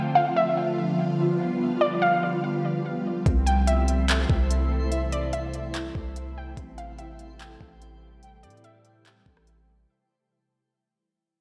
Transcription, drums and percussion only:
0, 0, Header, 1, 2, 480
1, 0, Start_track
1, 0, Key_signature, 0, "minor"
1, 0, Tempo, 413793
1, 1864, Time_signature, 4, 2, 24, 8
1, 13229, End_track
2, 0, Start_track
2, 0, Title_t, "Drums"
2, 3783, Note_on_c, 9, 36, 122
2, 3784, Note_on_c, 9, 42, 80
2, 3899, Note_off_c, 9, 36, 0
2, 3900, Note_off_c, 9, 42, 0
2, 4025, Note_on_c, 9, 42, 79
2, 4141, Note_off_c, 9, 42, 0
2, 4263, Note_on_c, 9, 42, 80
2, 4379, Note_off_c, 9, 42, 0
2, 4502, Note_on_c, 9, 42, 71
2, 4618, Note_off_c, 9, 42, 0
2, 4742, Note_on_c, 9, 42, 80
2, 4751, Note_on_c, 9, 39, 113
2, 4858, Note_off_c, 9, 42, 0
2, 4867, Note_off_c, 9, 39, 0
2, 4983, Note_on_c, 9, 36, 102
2, 5099, Note_off_c, 9, 36, 0
2, 5227, Note_on_c, 9, 42, 80
2, 5343, Note_off_c, 9, 42, 0
2, 5704, Note_on_c, 9, 42, 76
2, 5820, Note_off_c, 9, 42, 0
2, 5944, Note_on_c, 9, 42, 77
2, 6060, Note_off_c, 9, 42, 0
2, 6182, Note_on_c, 9, 42, 79
2, 6298, Note_off_c, 9, 42, 0
2, 6421, Note_on_c, 9, 42, 68
2, 6537, Note_off_c, 9, 42, 0
2, 6662, Note_on_c, 9, 42, 75
2, 6671, Note_on_c, 9, 39, 116
2, 6778, Note_off_c, 9, 42, 0
2, 6787, Note_off_c, 9, 39, 0
2, 6903, Note_on_c, 9, 36, 94
2, 7019, Note_off_c, 9, 36, 0
2, 7147, Note_on_c, 9, 42, 79
2, 7263, Note_off_c, 9, 42, 0
2, 7624, Note_on_c, 9, 36, 123
2, 7624, Note_on_c, 9, 42, 79
2, 7740, Note_off_c, 9, 36, 0
2, 7740, Note_off_c, 9, 42, 0
2, 7864, Note_on_c, 9, 42, 76
2, 7980, Note_off_c, 9, 42, 0
2, 8103, Note_on_c, 9, 42, 80
2, 8219, Note_off_c, 9, 42, 0
2, 8342, Note_on_c, 9, 42, 71
2, 8458, Note_off_c, 9, 42, 0
2, 8583, Note_on_c, 9, 42, 76
2, 8591, Note_on_c, 9, 39, 115
2, 8699, Note_off_c, 9, 42, 0
2, 8707, Note_off_c, 9, 39, 0
2, 8824, Note_on_c, 9, 36, 97
2, 8940, Note_off_c, 9, 36, 0
2, 9067, Note_on_c, 9, 42, 79
2, 9183, Note_off_c, 9, 42, 0
2, 9544, Note_on_c, 9, 42, 78
2, 9660, Note_off_c, 9, 42, 0
2, 9784, Note_on_c, 9, 42, 77
2, 9864, Note_off_c, 9, 42, 0
2, 9864, Note_on_c, 9, 42, 61
2, 9944, Note_off_c, 9, 42, 0
2, 9944, Note_on_c, 9, 42, 47
2, 10023, Note_off_c, 9, 42, 0
2, 10023, Note_on_c, 9, 42, 77
2, 10139, Note_off_c, 9, 42, 0
2, 10262, Note_on_c, 9, 42, 73
2, 10378, Note_off_c, 9, 42, 0
2, 10503, Note_on_c, 9, 42, 82
2, 10511, Note_on_c, 9, 39, 113
2, 10619, Note_off_c, 9, 42, 0
2, 10627, Note_off_c, 9, 39, 0
2, 10743, Note_on_c, 9, 36, 98
2, 10859, Note_off_c, 9, 36, 0
2, 10868, Note_on_c, 9, 37, 96
2, 10984, Note_off_c, 9, 37, 0
2, 10987, Note_on_c, 9, 42, 79
2, 11103, Note_off_c, 9, 42, 0
2, 13229, End_track
0, 0, End_of_file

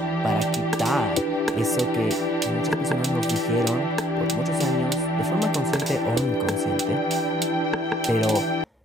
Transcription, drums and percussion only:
0, 0, Header, 1, 2, 480
1, 0, Start_track
1, 0, Key_signature, 1, "minor"
1, 0, Tempo, 625000
1, 899, Time_signature, 4, 2, 24, 8
1, 6635, End_track
2, 0, Start_track
2, 0, Title_t, "Drums"
2, 319, Note_on_c, 9, 42, 35
2, 396, Note_off_c, 9, 42, 0
2, 414, Note_on_c, 9, 42, 75
2, 491, Note_off_c, 9, 42, 0
2, 560, Note_on_c, 9, 37, 33
2, 560, Note_on_c, 9, 42, 44
2, 609, Note_off_c, 9, 42, 0
2, 609, Note_on_c, 9, 42, 59
2, 637, Note_off_c, 9, 37, 0
2, 657, Note_on_c, 9, 46, 55
2, 686, Note_off_c, 9, 42, 0
2, 733, Note_off_c, 9, 46, 0
2, 894, Note_on_c, 9, 42, 72
2, 971, Note_off_c, 9, 42, 0
2, 1136, Note_on_c, 9, 37, 46
2, 1136, Note_on_c, 9, 42, 60
2, 1212, Note_off_c, 9, 37, 0
2, 1212, Note_off_c, 9, 42, 0
2, 1377, Note_on_c, 9, 42, 72
2, 1453, Note_off_c, 9, 42, 0
2, 1618, Note_on_c, 9, 46, 52
2, 1695, Note_off_c, 9, 46, 0
2, 1858, Note_on_c, 9, 42, 67
2, 1935, Note_off_c, 9, 42, 0
2, 2094, Note_on_c, 9, 37, 46
2, 2171, Note_off_c, 9, 37, 0
2, 2238, Note_on_c, 9, 37, 34
2, 2315, Note_off_c, 9, 37, 0
2, 2337, Note_on_c, 9, 42, 74
2, 2414, Note_off_c, 9, 42, 0
2, 2481, Note_on_c, 9, 42, 44
2, 2530, Note_off_c, 9, 42, 0
2, 2530, Note_on_c, 9, 42, 59
2, 2579, Note_on_c, 9, 46, 54
2, 2607, Note_off_c, 9, 42, 0
2, 2656, Note_off_c, 9, 46, 0
2, 2819, Note_on_c, 9, 42, 66
2, 2895, Note_off_c, 9, 42, 0
2, 3059, Note_on_c, 9, 37, 46
2, 3059, Note_on_c, 9, 42, 60
2, 3136, Note_off_c, 9, 37, 0
2, 3136, Note_off_c, 9, 42, 0
2, 3300, Note_on_c, 9, 42, 69
2, 3377, Note_off_c, 9, 42, 0
2, 3536, Note_on_c, 9, 46, 55
2, 3613, Note_off_c, 9, 46, 0
2, 3778, Note_on_c, 9, 42, 70
2, 3855, Note_off_c, 9, 42, 0
2, 4161, Note_on_c, 9, 42, 32
2, 4238, Note_off_c, 9, 42, 0
2, 4257, Note_on_c, 9, 42, 67
2, 4334, Note_off_c, 9, 42, 0
2, 4404, Note_on_c, 9, 37, 29
2, 4404, Note_on_c, 9, 42, 42
2, 4420, Note_off_c, 9, 37, 0
2, 4420, Note_on_c, 9, 37, 24
2, 4451, Note_off_c, 9, 42, 0
2, 4451, Note_on_c, 9, 42, 55
2, 4470, Note_off_c, 9, 37, 0
2, 4470, Note_on_c, 9, 37, 20
2, 4502, Note_on_c, 9, 46, 56
2, 4528, Note_off_c, 9, 42, 0
2, 4546, Note_off_c, 9, 37, 0
2, 4579, Note_off_c, 9, 46, 0
2, 4741, Note_on_c, 9, 42, 68
2, 4818, Note_off_c, 9, 42, 0
2, 4981, Note_on_c, 9, 37, 46
2, 4981, Note_on_c, 9, 42, 57
2, 5058, Note_off_c, 9, 37, 0
2, 5058, Note_off_c, 9, 42, 0
2, 5217, Note_on_c, 9, 42, 65
2, 5294, Note_off_c, 9, 42, 0
2, 5459, Note_on_c, 9, 46, 58
2, 5536, Note_off_c, 9, 46, 0
2, 5697, Note_on_c, 9, 42, 66
2, 5773, Note_off_c, 9, 42, 0
2, 5940, Note_on_c, 9, 37, 48
2, 6017, Note_off_c, 9, 37, 0
2, 6082, Note_on_c, 9, 37, 34
2, 6159, Note_off_c, 9, 37, 0
2, 6176, Note_on_c, 9, 42, 69
2, 6253, Note_off_c, 9, 42, 0
2, 6322, Note_on_c, 9, 42, 44
2, 6367, Note_off_c, 9, 42, 0
2, 6367, Note_on_c, 9, 42, 55
2, 6416, Note_on_c, 9, 46, 56
2, 6444, Note_off_c, 9, 42, 0
2, 6493, Note_off_c, 9, 46, 0
2, 6635, End_track
0, 0, End_of_file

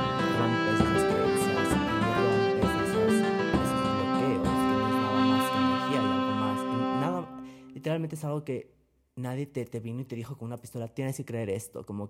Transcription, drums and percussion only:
0, 0, Header, 1, 3, 480
1, 0, Start_track
1, 0, Key_signature, 0, "major"
1, 0, Tempo, 302115
1, 1265, Time_signature, 6, 3, 24, 8
1, 15281, End_track
2, 0, Start_track
2, 0, Title_t, "Frame drum"
2, 297, Note_on_c, 9, 64, 31
2, 456, Note_off_c, 9, 64, 0
2, 542, Note_on_c, 9, 64, 82
2, 701, Note_off_c, 9, 64, 0
2, 1019, Note_on_c, 9, 64, 28
2, 1177, Note_off_c, 9, 64, 0
2, 1271, Note_on_c, 9, 64, 104
2, 1429, Note_off_c, 9, 64, 0
2, 1758, Note_on_c, 9, 64, 31
2, 1917, Note_off_c, 9, 64, 0
2, 1984, Note_on_c, 9, 64, 78
2, 2143, Note_off_c, 9, 64, 0
2, 2714, Note_on_c, 9, 64, 97
2, 2873, Note_off_c, 9, 64, 0
2, 3196, Note_on_c, 9, 64, 30
2, 3355, Note_off_c, 9, 64, 0
2, 3433, Note_on_c, 9, 64, 82
2, 3592, Note_off_c, 9, 64, 0
2, 4161, Note_on_c, 9, 64, 101
2, 4320, Note_off_c, 9, 64, 0
2, 4644, Note_on_c, 9, 64, 30
2, 4803, Note_off_c, 9, 64, 0
2, 4887, Note_on_c, 9, 64, 79
2, 5046, Note_off_c, 9, 64, 0
2, 5614, Note_on_c, 9, 64, 100
2, 5773, Note_off_c, 9, 64, 0
2, 6101, Note_on_c, 9, 64, 30
2, 6259, Note_off_c, 9, 64, 0
2, 6344, Note_on_c, 9, 64, 77
2, 6503, Note_off_c, 9, 64, 0
2, 6585, Note_on_c, 9, 64, 27
2, 6744, Note_off_c, 9, 64, 0
2, 6823, Note_on_c, 9, 64, 30
2, 6982, Note_off_c, 9, 64, 0
2, 7051, Note_on_c, 9, 64, 81
2, 7209, Note_off_c, 9, 64, 0
2, 15281, End_track
3, 0, Start_track
3, 0, Title_t, "Riq"
3, 299, Note_on_c, 9, 54, 73
3, 458, Note_off_c, 9, 54, 0
3, 1267, Note_on_c, 9, 54, 73
3, 1426, Note_off_c, 9, 54, 0
3, 1746, Note_on_c, 9, 54, 75
3, 1905, Note_off_c, 9, 54, 0
3, 1996, Note_on_c, 9, 54, 22
3, 2155, Note_off_c, 9, 54, 0
3, 2242, Note_on_c, 9, 54, 72
3, 2401, Note_off_c, 9, 54, 0
3, 2722, Note_on_c, 9, 54, 71
3, 2881, Note_off_c, 9, 54, 0
3, 3195, Note_on_c, 9, 54, 72
3, 3354, Note_off_c, 9, 54, 0
3, 3448, Note_on_c, 9, 54, 21
3, 3607, Note_off_c, 9, 54, 0
3, 3686, Note_on_c, 9, 54, 69
3, 3845, Note_off_c, 9, 54, 0
3, 4163, Note_on_c, 9, 54, 59
3, 4322, Note_off_c, 9, 54, 0
3, 4653, Note_on_c, 9, 54, 73
3, 4812, Note_off_c, 9, 54, 0
3, 4891, Note_on_c, 9, 54, 23
3, 5050, Note_off_c, 9, 54, 0
3, 5134, Note_on_c, 9, 54, 72
3, 5293, Note_off_c, 9, 54, 0
3, 5628, Note_on_c, 9, 54, 73
3, 5787, Note_off_c, 9, 54, 0
3, 5869, Note_on_c, 9, 54, 23
3, 6028, Note_off_c, 9, 54, 0
3, 6107, Note_on_c, 9, 54, 78
3, 6266, Note_off_c, 9, 54, 0
3, 6580, Note_on_c, 9, 54, 64
3, 6739, Note_off_c, 9, 54, 0
3, 6828, Note_on_c, 9, 54, 21
3, 6987, Note_off_c, 9, 54, 0
3, 7070, Note_on_c, 9, 54, 90
3, 7229, Note_off_c, 9, 54, 0
3, 15281, End_track
0, 0, End_of_file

